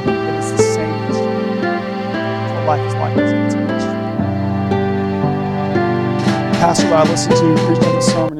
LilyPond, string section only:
\new Staff \with { instrumentName = "String section" } { \time 4/4 \key a \minor \tempo 4 = 58 <a, g c' g'>1 | <b, d d' g'>1 | }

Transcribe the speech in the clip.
but it's the same mystery. That's what life is like, isn't it? It's a mystery. a pastor that I listened to preached on this sermon.